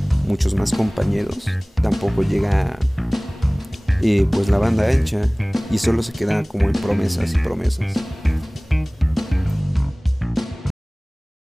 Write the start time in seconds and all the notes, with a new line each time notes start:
0.10 F#1, kick, closed hi-hat
0.41 kick, closed hi-hat
0.57 A#1
0.71 snare, closed hi-hat
0.87 muted slap bass stroke
1.01 F#1, closed hi-hat
1.18 snare
1.31 muted slap bass stroke, closed hi-hat
1.46 F#2
1.61 closed hi-hat
1.77 G#1, kick
1.92 snare, closed hi-hat
2.07 A#1
2.21 G#1, open hi-hat
2.38 G1
2.51 F#1, kick, closed hi-hat
2.81 kick, closed hi-hat
2.98 A#1
3.12 snare, closed hi-hat
3.28 muted slap bass stroke
3.42 F#1, kick, closed hi-hat
3.59 snare
3.72 muted slap bass stroke, closed hi-hat
3.88 F#2, kick, snare
4.02 closed hi-hat
4.19 G#1, kick
4.33 snare, closed hi-hat
4.49 A#1, kick
4.63 F2, open hi-hat
4.78 E2
4.92 D#2, kick, closed hi-hat
5.23 kick, closed hi-hat
5.39 G2
5.53 snare, closed hi-hat
5.70 muted slap bass stroke
5.83 D#2, closed hi-hat
6.00 snare
6.14 muted slap bass stroke, closed hi-hat
6.30 D#3
6.44 closed hi-hat
6.60 D#2, kick
6.74 snare, closed hi-hat
6.91 F#2
7.05 F2, open hi-hat
7.20 E2
7.35 D#2, kick, closed hi-hat
7.64 kick, closed hi-hat
7.81 G2
7.95 snare, closed hi-hat
8.11 muted slap bass stroke
8.25 D#2, kick, closed hi-hat
8.42 snare
8.55 muted slap bass stroke, closed hi-hat
8.71 D#3, kick
8.86 closed hi-hat
9.01 D#2, kick
9.17 snare, closed hi-hat
9.31 F#2, kick
9.45 G#1, open hi-hat
9.61 G1
9.76 F#1, kick, closed hi-hat
10.06 kick, closed hi-hat
10.21 A#1
10.36 snare, closed hi-hat
10.51 muted slap bass stroke
10.65 F#1, closed hi-hat